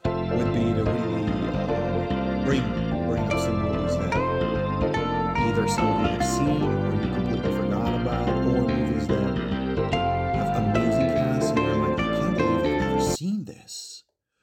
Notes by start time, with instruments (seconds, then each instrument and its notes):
0.03 slap bass F1, string section C4 F4 C5 E5, tonewheel organ C4 F4 A4 E5, grand piano F4 A4 C5 E5
0.31 grand piano F4 A4 C5 D5
0.45 slap bass G1
0.85 slap bass F1, tonewheel organ C4 F4 G#4 D#5, string section C4 D#4 F4, grand piano F4 A4 C5 D#5
0.90 tonewheel organ A4
1.27 slap bass A#1
1.53 slap bass G1
1.68 slap bass F1, tonewheel organ A#3 F4 D5, string section A#3 D4, grand piano F4 A4 A#4 D5
1.94 grand piano F4 A4 A#4 F5
2.10 slap bass C2
2.51 slap bass A#1
2.75 slap bass A1, tonewheel organ F5
2.91 slap bass E2, grand piano D5 G5, tonewheel organ A5
3.17 slap bass G1, grand piano E5 A5, tonewheel organ F5
3.31 slap bass F1, tonewheel organ F3 C4 A4 E5, string section C4 A4 E5, grand piano E4 F4 A4 C5, clean electric guitar D5
3.73 slap bass E1
4.12 slap bass F1, tonewheel organ C4 F4 A4 D#5, string section C4 D#4, grand piano D#4 F4 A4 C5, clean electric guitar C5
4.41 slap bass A1
4.55 slap bass G1
4.80 slap bass G1, grand piano D#4 F4 A4 D#5
4.94 slap bass F1, tonewheel organ A#3 F4 D5, grand piano A#3 D4 F4 A4, clean electric guitar A4
4.99 string section A#3 D4 F4
5.35 slap bass G1, clean electric guitar A#4
5.78 slap bass A1, grand piano C4 F4 A4 C5, clean electric guitar A4
5.84 grand piano D4
6.04 slap bass A#1, clean electric guitar F4
6.20 slap bass C2, clean electric guitar F4
6.46 slap bass F1, grand piano D4 F4 A4 C5
6.60 slap bass G1, grand piano G2 D4 F4 G4 A4, tonewheel organ A3 F4 G4 D5, string section B3 G4
6.65 tonewheel organ B3, grand piano B4
7.03 slap bass B1, tonewheel organ A5
7.29 tonewheel organ G5
7.43 slap bass C2, grand piano C3 D4 F4 A#4 C5, tonewheel organ A#3 D4 F4 C5, string section A#3 C4
7.70 tonewheel organ A5
7.85 slap bass A#1, grand piano F5 A#5, tonewheel organ G5
8.11 slap bass A#1, grand piano D5 G5, tonewheel organ F5
8.27 slap bass C2, grand piano C3 C4 F4 G4 C5, string section F3 A3, tonewheel organ G#3 C4 F4 C5
8.32 tonewheel organ A3, grand piano A4
8.67 slap bass D2, tonewheel organ G5
8.95 tonewheel organ F5
9.09 slap bass C2, grand piano C3 E4 G4 A#4 C5, tonewheel organ G3 C4 D#4 A#4, string section G3 A#3 G4
9.15 tonewheel organ E4
9.36 slap bass A#1
9.51 slap bass C2, tonewheel organ G5
9.76 slap bass G1, grand piano E4 G4 A#4 C5, tonewheel organ E5
9.89 slap bass F1, tonewheel organ F3 C4 G#4, grand piano C4 F4 A4 C5, string section C4, clean electric guitar F5
9.93 string section F3 A3, tonewheel organ A4
10.34 slap bass G1
10.73 slap bass A1, grand piano E4 F4 G#4 C5, clean electric guitar E5
10.78 grand piano A4
11.00 slap bass E2
11.15 slap bass D2
11.41 grand piano E4 F4 A4 C5
11.55 slap bass D2, grand piano D3 D4 F4 A4 C5, tonewheel organ F3 C4 D4 A4, string section D4, clean electric guitar C5
11.97 slap bass A1, clean electric guitar D5
12.38 slap bass E2, grand piano D4 F4 A4 A#4, clean electric guitar C5
12.44 grand piano C5
12.64 slap bass D2, clean electric guitar A4
12.80 slap bass C2, clean electric guitar A4
13.06 slap bass F1, grand piano D4 F4 A4 D5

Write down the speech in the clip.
would be to really bring bring up some movies that either some of you have seen or you completely forgot about, or movies that have amazing casts and you're like, I can't believe I've never seen this.